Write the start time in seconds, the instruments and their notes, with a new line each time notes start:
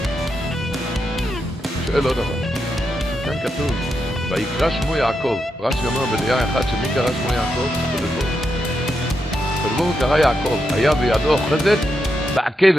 0.03 picked electric bass E1, overdriven electric guitar E2, lead electric guitar D5, kick
0.17 snare
0.26 picked electric bass E1, overdriven electric guitar E2, kick, open hi-hat
0.31 lead electric guitar E5
0.49 picked electric bass E1, overdriven electric guitar E2, lead electric guitar B4
0.60 picked electric bass E1, overdriven electric guitar E2
0.71 picked electric bass A#1, overdriven electric guitar A#2, snare, open hi-hat
0.95 picked electric bass A1, overdriven electric guitar A2, kick
1.17 picked electric bass B1, overdriven electric guitar B2, kick, open hi-hat
1.28 muted picked electric bass stroke, muted overdriven electric guitar stroke
1.40 picked electric bass E1, overdriven electric guitar E2
1.64 snare, open hi-hat
1.74 picked electric bass E1, overdriven electric guitar E2
1.87 picked electric bass E1, overdriven electric guitar E2, kick
2.00 snare
2.09 picked electric bass E1, overdriven electric guitar E2, lead electric guitar B4, kick, open hi-hat
2.30 picked electric bass E1, overdriven electric guitar E2
2.42 picked electric bass E1, overdriven electric guitar E2, lead electric guitar C#5
2.54 picked electric bass A#1, overdriven electric guitar A#2, snare, open hi-hat
2.76 picked electric bass A1, overdriven electric guitar A2, lead electric guitar D5, kick
2.99 picked electric bass B1, overdriven electric guitar B2, kick, open hi-hat
3.12 lead electric guitar C#5, muted overdriven electric guitar stroke, muted picked electric bass stroke
3.24 picked electric bass E1, overdriven electric guitar E2, lead electric guitar E5
3.47 snare, open hi-hat
3.58 picked electric bass E1, overdriven electric guitar E2
3.68 picked electric bass E1, overdriven electric guitar E2, lead electric guitar B4, kick
3.81 snare
3.90 picked electric bass E1, overdriven electric guitar E2, kick, open hi-hat
4.13 picked electric bass E1, overdriven electric guitar E2, lead electric guitar B4
4.24 picked electric bass E1, overdriven electric guitar E2
4.36 picked electric bass A#1, overdriven electric guitar A#2, snare, open hi-hat
4.58 picked electric bass A1, overdriven electric guitar A2, lead electric guitar E5, kick
4.82 kick, crash
5.70 picked electric bass G1, overdriven electric guitar G2 D3 G3, lead electric guitar A5, kick, crash
5.96 ride
6.15 picked electric bass G1, lead electric guitar G5, snare, ride
6.40 picked electric bass G1, kick, ride
6.60 picked electric bass G1, overdriven electric guitar G2 D3 G3, lead electric guitar G5, kick, ride
6.82 picked electric bass G1, lead electric guitar E5, ride
7.07 picked electric bass D2, snare, ride
7.28 picked electric bass E1, overdriven electric guitar E2 B2, lead electric guitar F#5, kick, crash
7.32 overdriven electric guitar E3
7.51 picked electric bass E1, lead electric guitar E5
7.75 picked electric bass E1, ride
7.86 lead electric guitar C#5
7.97 picked electric bass E1, snare, ride
8.19 picked electric bass E1, overdriven electric guitar E2 B2 E3, lead electric guitar B4, kick, ride
8.43 picked electric bass E1, kick, ride
8.65 picked electric bass E1, ride
8.88 picked electric bass E1, snare, ride
9.10 picked electric bass F#1, kick, ride
9.32 picked electric bass G1, overdriven electric guitar G2 D3 G3, lead electric guitar A5, kick, crash
9.56 ride
9.77 picked electric bass G1, lead electric guitar G5, snare, ride
10.00 picked electric bass G1, kick, ride
10.23 picked electric bass G1, overdriven electric guitar G2 D3 G3, lead electric guitar G5, kick, ride
10.45 picked electric bass G1, lead electric guitar E5, ride
10.69 picked electric bass G1, snare, ride
10.91 picked electric bass G1, lead electric guitar F#5, kick, ride
11.13 picked electric bass D2, overdriven electric guitar D3 A3 D4, lead electric guitar E5, kick, ride
11.37 picked electric bass D2, ride
11.47 lead electric guitar D5
11.59 picked electric bass D2, snare, ride
11.82 picked electric bass D2, lead electric guitar C#5, kick, ride
12.04 picked electric bass D2, overdriven electric guitar D3 A3 D4, kick, ride
12.28 picked electric bass D2, ride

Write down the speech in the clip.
שואל עוד דבר. כאן כתוב, ויקרא שמו יעקב. רש"י אומר בדעה אחת שמי קרא שמו יעקב? הקדוש ברוך הוא. הקדוש ברוך הוא קרא יעקב, היה בידו אוחזת בעקב